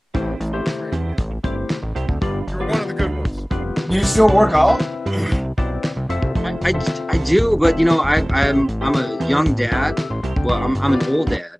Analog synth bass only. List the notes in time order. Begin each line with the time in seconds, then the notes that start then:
0.15 A1
0.40 A1
0.92 E2
1.18 A1
1.44 G1
1.83 A1
1.96 C2
2.09 D2
2.22 G1
2.47 G1
2.99 D2
3.25 G1
3.51 F1
3.89 G1
4.03 C2
4.15 G1
4.28 C2
4.54 C2
5.06 G2
5.32 C2
5.58 B1
5.96 C2
6.09 F1
6.22 C2
6.35 F1
6.61 F1
7.13 C2
7.39 F1
7.65 E1
8.03 F1
8.17 F1
8.29 E1
8.42 A1
8.68 A1
9.20 E2
9.46 A1
9.72 G1
10.10 A1
10.23 C2
10.36 D2
10.49 G1
10.75 G1
11.27 D2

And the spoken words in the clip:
to to train. You know, you were one of the good ones. Do you still work out? I, I, I do, but you know, I, I'm I'm a young dad, well, I'm I'm an old dad.